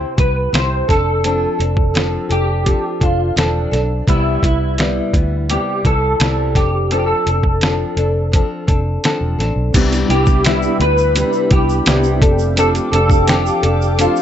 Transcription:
Already playing: nylon-string guitar C3 E4 G4, clean electric guitar C5
0.17 fingered electric bass C2, nylon-string guitar B3 E4 G4, clean electric guitar B4, kick, closed hi-hat
0.53 fingered electric bass C2, nylon-string guitar C3 E4 G4, clean electric guitar C5, snare, closed hi-hat
0.88 fingered electric bass F1, nylon-string guitar C4 D4 A4, clean electric guitar A4, kick, snare, closed hi-hat
1.24 nylon-string guitar F3 C4 D4 A4, closed hi-hat
1.59 fingered electric bass F1, nylon-string guitar C4 D4 A4, closed hi-hat
1.77 kick
1.94 nylon-string guitar F3 C4 D4 A4, snare, closed hi-hat
2.29 fingered electric bass F1, nylon-string guitar C4 D4 A4, clean electric guitar G4, closed hi-hat
2.64 nylon-string guitar F3 C4 D4 A4, kick, closed hi-hat
3.00 fingered electric bass F1, nylon-string guitar C4 D4 A4, clean electric guitar F4, kick, closed hi-hat
3.36 fingered electric bass E1, nylon-string guitar F3 C4 D4 A4, clean electric guitar D4, snare, closed hi-hat
3.71 fingered electric bass B1, nylon-string guitar C4 D4 A4, snare, closed hi-hat
4.07 fingered electric bass C2, nylon-string guitar C3 G3 B3 E4, clean electric guitar E4, kick, closed hi-hat
4.42 fingered electric bass C2, nylon-string guitar G3 B3 E4, clean electric guitar E4, kick, closed hi-hat
4.78 nylon-string guitar C3 G3 B3 E4, snare, closed hi-hat
5.13 fingered electric bass D2, nylon-string guitar G3 B3 E4, kick, closed hi-hat
5.49 nylon-string guitar C3 G3 B3 E4, clean electric guitar G4, closed hi-hat
5.84 fingered electric bass C2, nylon-string guitar G3 B3 E4, clean electric guitar A4, kick, closed hi-hat
6.20 fingered electric bass C2, nylon-string guitar C3 G3 B3 E4, snare, closed hi-hat
6.55 fingered electric bass F1, nylon-string guitar C4 D4 A4, clean electric guitar G4, kick, snare, closed hi-hat
6.91 nylon-string guitar F3 C4 D4 A4, clean electric guitar A4, closed hi-hat
6.99 clean electric guitar G4
7.06 clean electric guitar A4
7.26 fingered electric bass F1, nylon-string guitar C4 D4 A4, closed hi-hat
7.43 kick
7.61 nylon-string guitar F3 C4 D4 A4, snare, closed hi-hat
7.97 fingered electric bass F1, nylon-string guitar C4 D4 A4, closed hi-hat
8.32 nylon-string guitar F3 C4 D4 A4, kick, closed hi-hat
8.67 fingered electric bass F1, nylon-string guitar C4 D4 A4, kick, closed hi-hat
9.04 nylon-string guitar F3 C4 D4 A4, snare, closed hi-hat
9.21 fingered electric bass E1
9.38 fingered electric bass A1, nylon-string guitar C4 D4 A4, snare, closed hi-hat
9.56 fingered electric bass B1
9.73 fingered electric bass C2, nylon-string guitar C3 G3 B3 E4, tonewheel organ B3 D4 D#4 G4, analog synth pad G4 E5 G5 B5, kick, closed hi-hat, crash, shaker
9.81 tonewheel organ E4
9.92 closed hi-hat, shaker
10.09 fingered electric bass C2, nylon-string guitar G3 B3 E4, clean electric guitar G4, closed hi-hat
10.26 kick, shaker
10.44 nylon-string guitar C3 G3 B3 E4, clean electric guitar E4, snare, closed hi-hat, shaker
10.62 shaker
10.80 fingered electric bass D2, nylon-string guitar G3 B3 E4, clean electric guitar B4, closed hi-hat
10.98 shaker
11.15 nylon-string guitar C3 G3 B3 E4, tonewheel organ B3 D4 E4 G4, closed hi-hat, shaker
11.33 shaker
11.50 fingered electric bass C2, nylon-string guitar G3 B3 E4, clean electric guitar G4, kick, closed hi-hat
11.69 shaker
11.86 fingered electric bass C2, nylon-string guitar C3 G3 B3 E4, snare, closed hi-hat, shaker
12.04 shaker
12.21 fingered electric bass F1, tonewheel organ A3 C4 D4 G4, nylon-string guitar C4 D4 A4, analog synth pad A4 F5 D6, kick, closed hi-hat
12.39 shaker
12.56 nylon-string guitar F3 C4 D4 A4, clean electric guitar A4, closed hi-hat, shaker
12.75 closed hi-hat, shaker
12.91 fingered electric bass F1, nylon-string guitar C4 D4 A4, clean electric guitar A4, closed hi-hat
13.10 kick, shaker
13.27 nylon-string guitar F3 C4 D4 A4, clean electric guitar G4, snare, closed hi-hat, shaker
13.46 shaker
13.62 fingered electric bass F1, nylon-string guitar C4 D4 A4, closed hi-hat
13.82 shaker
13.97 nylon-string guitar F3 C4 D4 A4, tonewheel organ A3 C4 D4 G4, clean electric guitar F4, closed hi-hat, shaker
14.16 shaker

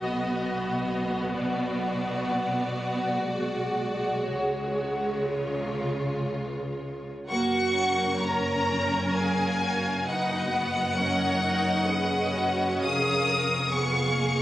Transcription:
Already playing: double bass section B1, cello section B2, viola section B3, violin section F#4 D#5
1.30 violin section F#4 D5
3.21 viola section G#3
4.24 double bass section C#2, cello section C#3, violin section C#5
5.30 violin section F4
7.29 double bass section F#1, cello section F#2, viola section A#3 F#4, violin section A#4 F#5 C#6
7.75 viola section C#4
8.20 viola section A#4, violin section C#5 A#5
9.15 violin section G#4 F5 G#5
9.60 violin section F#4
10.06 double bass section F#1, cello section F#2, viola section D#4 B4, violin section F#4 D#5 F#5
10.52 viola section B3
10.96 viola section C#4 A#4, violin section C#5 D#5
11.41 viola section D#4
11.87 viola section C#4 G#4, violin section B4
12.35 viola section F#4
12.82 double bass section F1, cello section F2, viola section G#4, violin section A#4 F5 D#6
13.29 viola section A#4
13.71 viola section B3 G#4, violin section G#4 F5 C#6
14.16 viola section A#3

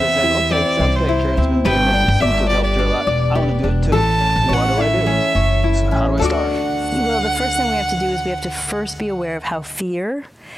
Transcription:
Already playing: upright bass E2, steel-string acoustic guitar E3 C4 E4, ukulele C4 G4 C5, violin E5
0.22 ukulele E4, steel-string acoustic guitar G4
0.50 steel-string acoustic guitar C4, ukulele C4, violin D5
0.79 upright bass C2, steel-string acoustic guitar E4, ukulele C5
0.96 violin C5
1.09 steel-string acoustic guitar C4, ukulele E4
1.37 upright bass D2, ukulele C4, steel-string acoustic guitar E4
1.65 upright bass G1, steel-string acoustic guitar B3, ukulele B4, violin G5
1.93 steel-string acoustic guitar B3, ukulele D4
2.08 upright bass G1
2.21 upright bass G1, steel-string acoustic guitar D4, ukulele D5, violin E5
2.49 ukulele G4, steel-string acoustic guitar G4, violin D5
2.64 violin D5
2.79 steel-string acoustic guitar B3, ukulele D4
3.07 upright bass E1, steel-string acoustic guitar D4, ukulele D5
3.35 steel-string acoustic guitar B3, ukulele G4
3.63 upright bass E1, ukulele D4, steel-string acoustic guitar D4
3.92 upright bass A1, steel-string acoustic guitar E3, ukulele A4, violin A5
4.20 steel-string acoustic guitar A3, ukulele C#4
4.36 upright bass A1
4.49 upright bass A1, steel-string acoustic guitar C#4, ukulele C#5
4.54 violin F#5
4.77 ukulele E4, steel-string acoustic guitar A4
4.82 violin E5
5.06 steel-string acoustic guitar A3, ukulele C#4
5.35 upright bass F#1, steel-string acoustic guitar C#4, ukulele C#5
5.62 steel-string acoustic guitar A3, ukulele E4
5.91 upright bass A1, steel-string acoustic guitar C#4, ukulele C#4
6.18 upright bass D2, steel-string acoustic guitar A3 D4, ukulele A4
6.22 ukulele D4 F#4 D5, steel-string acoustic guitar F#4, violin F#5

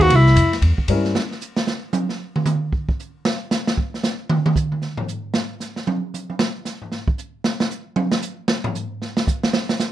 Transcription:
Already playing: upright piano F3 A#3 D#4 G#4 B4
0.01 tenor saxophone F#4, ride
0.10 upright bass C2, ride
0.15 tenor saxophone E4
0.26 snare
0.36 upright bass F2, hi-hat pedal, ride
0.53 snare, ride
0.62 upright bass E2, ride
0.78 muted upright bass stroke, kick
0.88 upright bass G2, upright piano G3 C4 C#4 E4 A#4, hi-hat pedal, ride
1.04 snare
1.15 snare
1.31 snare
1.41 hi-hat pedal
1.56 snare
1.67 snare
1.93 hi-hat pedal, high tom
2.09 snare
2.36 mid tom
2.46 hi-hat pedal, mid tom
2.73 kick
2.89 kick
3.00 hi-hat pedal
3.25 snare
3.51 snare, hi-hat pedal
3.67 snare
3.78 kick
3.94 snare
4.03 snare, hi-hat pedal
4.29 mid tom
4.46 mid tom
4.56 kick, hi-hat pedal
4.72 mid tom
4.82 snare
4.97 floor tom
5.08 hi-hat pedal
5.34 snare
5.60 snare, hi-hat pedal
5.76 snare
5.87 high tom
6.14 hi-hat pedal, high tom
6.30 high tom
6.39 snare
6.65 snare, hi-hat pedal
6.82 floor tom
6.92 snare
7.08 kick
7.18 hi-hat pedal
7.44 snare
7.60 snare
7.71 hi-hat pedal
7.96 high tom
8.12 snare
8.22 hi-hat pedal
8.48 snare
8.64 floor tom
8.75 hi-hat pedal
9.02 snare
9.17 snare
9.27 kick, hi-hat pedal
9.43 snare
9.53 snare
9.69 snare
9.80 snare, hi-hat pedal

